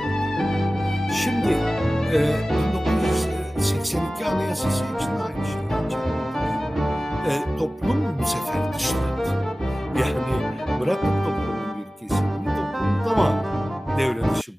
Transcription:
0.03 double bass G1, grand piano G1 G2 D3 A3 B3 G4, string section B3 G4 A4, violin A5
0.37 double bass G1, grand piano G1 G2 E3 G3 B3 G4, string section B3 E4 G4, violin G5
0.73 double bass G1, grand piano G1 G2 E3 G3 B3 G4, string section B3 E4 G4, violin G5
1.08 double bass G1, grand piano G1 G2 E3 G3 B3 G4, string section B3 E4 G4, violin A5
1.27 violin G5
1.42 double bass A1, grand piano A1 A2 E3 A3 C#4, string section C#4 E4 A4, violin F#5
1.46 grand piano A4
1.67 violin E5
1.78 double bass E1, grand piano E1 E2 E3 A3 C#4, string section C#4 E4 A4, violin C#5
1.82 grand piano A4
2.03 violin D5
2.12 grand piano A1 A2 E3 A3 C#4, double bass A1, string section C#4 E4 A4, violin E5
2.16 grand piano A4
2.49 double bass D2, grand piano E3 F#3 A3, string section D4 E4 F#4, violin F#5
2.85 double bass D2, grand piano E3 F#3 A3, string section D4 E4 F#4
3.02 double bass D2, grand piano E3 F#3 A3, string section D4 E4 F#4, violin G5
3.12 violin F#5
3.22 violin E5
3.30 violin F#5
3.55 grand piano G1 G2 D3 G3 A#3 G4, double bass G1, bandoneon G3 G4, string section A#3 D4 G4, violin G4
3.76 bandoneon A#3 A#4, violin A#4
3.92 grand piano D2 D3 G3 A#3 G4, double bass D2, bandoneon F3 F4, string section A#3 D4 G4, violin F5
4.20 bandoneon D#3 D#4, violin D#5
4.27 double bass G1, grand piano G1 G2 D3 G3 A#3 G4, string section A#3 D4 G4
4.48 bandoneon D3 D4, violin D5
4.56 bandoneon C3 C4, violin C5
4.63 double bass G1, grand piano G1 G2 C3 D#3 G3 D#4, string section C4 D#4 G4
4.92 bandoneon A#3 A#4, violin A#4
4.99 double bass G1, grand piano G1 G2 C3 D#3 G3 D#4, string section C4 D#4 G4
5.19 bandoneon A3 A4, violin A4
5.34 double bass G1, grand piano G1 G2 C3 D#3 G3 D#4, string section C4 D#4 G4, violin G4, bandoneon G4
5.38 bandoneon G3
5.52 double bass G1
5.58 grand piano F#1
5.62 grand piano G1 G#1
5.69 double bass A1, grand piano A1 A2 C3 D#3 A3 D#4, bandoneon A3 A4, string section C4 D#4 A4, violin A4
5.89 bandoneon C3 C4, violin C5
6.05 grand piano D#1 D#2 C3 D#3 A3 D#4, double bass D#2, string section C4 D#4 A4
6.34 bandoneon D3 D4, violin D5
6.40 double bass A1, grand piano A1 A2 C3 D#3 A3 D#4, string section C4 D#4 A4
6.57 double bass C2, bandoneon D#3 D#4, violin D#5
6.63 grand piano B1
6.68 grand piano C2
6.72 grand piano C#2 D2 D3 F#3 A3 F#4, double bass D2, string section A3 D4 F#4
6.78 bandoneon D3 D4, violin D5
7.10 double bass A1, grand piano A1 A2 D3 F#3 A3 F#4, string section A3 D4 F#4
7.45 double bass D2, grand piano D2 D3 F#3 A3 F#4, string section A3 D4 F#4
7.82 double bass G1, grand piano G1 G2 D3 G3 A#3 G4, bandoneon G3 G4, string section A#3 D4 G4, violin G4
8.00 bandoneon A#3 A#4, violin A#4
8.18 double bass D2, grand piano D2 D3 G3 A#3 G4, bandoneon F3 F4, string section A#3 D4 G4, violin F5
8.45 bandoneon D#3 D#4, violin D#5
8.53 double bass G1, grand piano G1 G2 D3 G3 A#3 G4, string section A#3 D4 G4
8.71 double bass A#1, bandoneon D3 D4, violin D5
8.76 grand piano A1, violin C5
8.81 grand piano A#1, bandoneon C3 C4
8.85 grand piano B1 C2 E3 G3 C4 G4, double bass C2
8.89 grand piano C3, string section C4 E4 G4
9.16 bandoneon A#3 A#4, violin A#4
9.24 double bass G1, grand piano G1 G2 E3 G3 C4 G4, string section C4 E4 G4
9.42 bandoneon A3 A4, violin A4
9.59 double bass C2, grand piano C2 C3 E3 G3 C4 G4, bandoneon G3 G4, string section C4 E4 G4, violin G4
9.78 grand piano B1, double bass C2
9.86 grand piano C2 C#2
9.95 double bass D2, grand piano D2 D3 A3 C4 G4, bandoneon A3 A4, string section C4 D4 G4, violin A4
10.13 bandoneon C3 C4, violin C5
10.31 double bass A1, grand piano A1 A2 D3 A3 C4 G4, string section C4 D4 G4
10.40 bandoneon D3 D4, violin D5
10.58 bandoneon D#3 D#4, violin D#5
10.66 double bass D2, grand piano D2 D3 A3 C4 F#4, bandoneon D3 D4, string section C4 D4 F#4, violin D5
10.85 bandoneon G3 G4, violin G5
11.02 double bass G1, grand piano G1 G2 D3 G3 A#3 G4, string section A#3 D4 G4
11.37 double bass D2, grand piano D2 D3 G3 A#3 G4, string section A#3 D4 G4
12.10 double bass G1, grand piano G1 G2 D3 G3 A#3 G4, bandoneon F3 F4, string section A#3 D4 G4
12.28 bandoneon G3 G4
12.45 double bass D2, grand piano D2 D3 G3 A#3 G4, string section A#3 D4 G4, bandoneon D4 D5
12.73 bandoneon C4 C5
12.81 double bass G1, grand piano G1 G2 D3 G3 A#3 G4, string section A#3 D4 G4
12.98 bandoneon A#3 A#4
13.08 bandoneon A3 A4
13.16 double bass G1, grand piano G1 G2 C3 D#3 G3 D#4, string section C4 D#4 G4
13.43 bandoneon G3 G4
13.51 double bass G1, grand piano G1 G2 C3 D#3 G3 D#4, string section C4 D#4 G4
13.69 bandoneon F3 F4
13.87 double bass G1, grand piano G1 G2 C3 D#3 G3 D#4, bandoneon D#3 D#4, string section C4 D#4 G4
14.22 double bass A1, grand piano A1 A2 C3 D#3 A3 D#4, bandoneon G3 G4, string section C4 D#4 A4

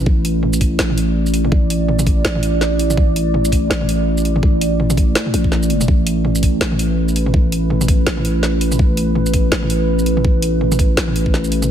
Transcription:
Already playing: ambient pad A3 E4
0.06 808-style bass A1, ambient pad D5, kick
0.25 closed hi-hat
0.43 mid tom
0.53 shaker
0.61 kick, closed hi-hat
0.79 808-style bass A1, snare
0.90 mid tom
0.98 closed hi-hat
1.26 shaker
1.34 closed hi-hat
1.45 mid tom
1.52 808-style bass A1, kick
1.70 closed hi-hat
1.89 mid tom
1.99 mid tom, shaker
2.07 kick, closed hi-hat
2.25 808-style bass A1, snare
2.35 mid tom
2.43 closed hi-hat
2.61 snare
2.79 closed hi-hat
2.90 mid tom, shaker
2.98 808-style bass A1, kick
3.16 closed hi-hat
3.34 mid tom
3.45 shaker
3.52 kick, closed hi-hat
3.70 808-style bass A1, snare
3.81 mid tom
3.89 closed hi-hat
4.18 shaker
4.25 closed hi-hat
4.36 mid tom
4.43 808-style bass A1, kick
4.61 closed hi-hat
4.80 mid tom
4.90 mid tom, shaker
4.97 kick, closed hi-hat
5.15 snare
5.26 mid tom
5.34 808-style bass A1, closed hi-hat
5.44 kick
5.52 snare
5.63 shaker
5.70 closed hi-hat
5.81 mid tom, shaker
5.88 808-style bass A1, ambient pad B4, kick
6.07 closed hi-hat
6.25 mid tom
6.35 shaker
6.43 kick, closed hi-hat
6.61 808-style bass A1, snare
6.72 mid tom
6.79 closed hi-hat
7.08 shaker
7.16 closed hi-hat
7.26 mid tom
7.34 808-style bass A1, kick
7.52 closed hi-hat
7.70 mid tom
7.81 mid tom, shaker
7.88 kick, closed hi-hat
8.07 808-style bass A1, snare
8.17 mid tom
8.25 closed hi-hat
8.43 snare
8.61 closed hi-hat
8.72 mid tom, shaker
8.79 808-style bass A1, kick
8.97 closed hi-hat
9.15 mid tom
9.26 shaker
9.34 kick, closed hi-hat
9.52 808-style bass A1, snare
9.63 mid tom
9.70 closed hi-hat
9.99 shaker
10.06 closed hi-hat
10.17 mid tom
10.25 808-style bass A1, kick
10.42 closed hi-hat
10.61 mid tom
10.72 mid tom, shaker
10.79 kick, closed hi-hat
10.97 808-style bass A1, snare
11.08 mid tom
11.16 closed hi-hat
11.26 kick
11.34 snare
11.44 shaker
11.52 closed hi-hat
11.62 mid tom, shaker

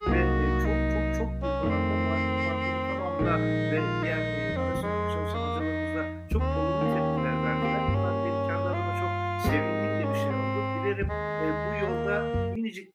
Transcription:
Already playing: tenor saxophone G#4
0.06 upright bass C2, hollow-body jazz guitar F#3 A#3
0.11 hollow-body jazz guitar D#4, tenor saxophone F#4
0.65 tenor saxophone D#4
1.42 tenor saxophone C#4
1.63 upright bass F2, hollow-body jazz guitar D#3 A3
1.70 tenor saxophone C4
2.99 tenor saxophone C#4
3.19 upright bass A#1, hollow-body jazz guitar D#3 G#3
3.25 tenor saxophone D#4
3.78 tenor saxophone F4
4.03 tenor saxophone D#4
4.49 upright bass F2
4.56 tenor saxophone C4
4.75 upright bass F2
4.82 tenor saxophone G#3
5.34 tenor saxophone A#3
5.59 tenor saxophone D#4
6.31 upright bass D#2
6.39 tenor saxophone C#4
6.81 hollow-body jazz guitar D#3
6.85 hollow-body jazz guitar A#3
6.92 hollow-body jazz guitar G4
7.18 tenor saxophone C4
7.62 hollow-body jazz guitar A#3 G4
7.87 upright bass G2
7.94 tenor saxophone C#4
8.73 tenor saxophone F4
9.44 upright bass G#2, hollow-body jazz guitar G#3 C4 G4
9.49 tenor saxophone D#4, hollow-body jazz guitar A#4
10.03 tenor saxophone C#4
10.30 tenor saxophone C4
11.02 upright bass D#2
11.09 tenor saxophone G#3
11.88 tenor saxophone A#3
12.34 upright bass F#2

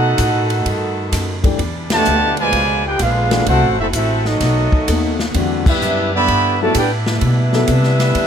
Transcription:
Already playing: upright bass B2, saxophone section D#3 A3 B3 A4, trombone section A3 D#4 F#4, trumpet section D#4 A4 B4 F#5
0.18 upright bass A2, kick, hi-hat pedal, ride
0.50 ride
0.65 upright bass G2, kick, ride
1.12 upright bass F#2, kick, snare, hi-hat pedal, ride
1.43 grand piano E3 A3 D4 G4, kick, ride
1.59 upright bass E2, saxophone section E3 G3 D4 G4, kick, ride
1.90 trombone section B2 D3 A3, trumpet section G4 D5 F#5 A5, snare, ride
2.05 upright bass D2, hi-hat pedal
2.37 trombone section B2 F3 G#3, trumpet section F4 B4 D5 G#5, ride
2.53 upright bass C#2, saxophone section C#3 D3 B3 F4, kick, ride
2.86 trumpet section D#4 G#4 B4 G5, trombone section G4
2.99 upright bass A#1, trombone section G#3 B3 F4, trumpet section D4 G#4 B4 F5, kick, hi-hat pedal, ride
3.31 grand piano E3 A3 D4 F#4, snare, ride
3.46 upright bass C2, saxophone section E3 A3 C4 F#4, trombone section A3 C4 F#4, trumpet section E4 A4 C5 F#5, kick, ride
3.63 upright bass A1
3.77 upright bass F#1, trombone section A3 C4 E4, trumpet section C4 F#4 A4 E5
3.93 upright bass A1, trombone section A3 C4 E4, trumpet section C4 F#4 A4 E5, kick, hi-hat pedal, ride
4.25 trombone section F#3 A3 D#4, trumpet section B3 F#4 A4 D#5, snare
4.40 upright bass B1, saxophone section D#3 B3 F#4, kick, snare, ride
4.72 muted upright bass stroke, kick
4.88 upright bass D#2, grand piano A3 B3 D#4 F#4, kick, hi-hat pedal, ride
5.19 snare
5.34 upright bass E2, grand piano D3 G3 C4 F#4, saxophone section D3 E4 G4, kick, ride
5.66 trombone section G3 B3 E4, trumpet section D4 G4 B4 E5, kick, crash
5.82 upright bass F#2, hi-hat pedal
6.14 trombone section D3 G3 B3, trumpet section G4 D5 E5 B5
6.28 upright bass G2, kick, ride
6.61 grand piano F#3 B3 E4 A4, trombone section A3, trumpet section F#4 B4 D5 A5
6.75 upright bass A2, trombone section B3 D4 G4, trumpet section E4, kick, hi-hat pedal, ride
6.79 trumpet section B4 D5 G5
7.06 trombone section G3 B3 E4, trumpet section D4 G4 B4 E5, snare
7.21 upright bass B2, kick, ride
7.53 grand piano F#3 B3 E4 A4, snare
7.67 upright bass C3, kick, hi-hat pedal, ride
7.83 snare
8.00 snare, ride
8.15 upright bass D3, kick, ride

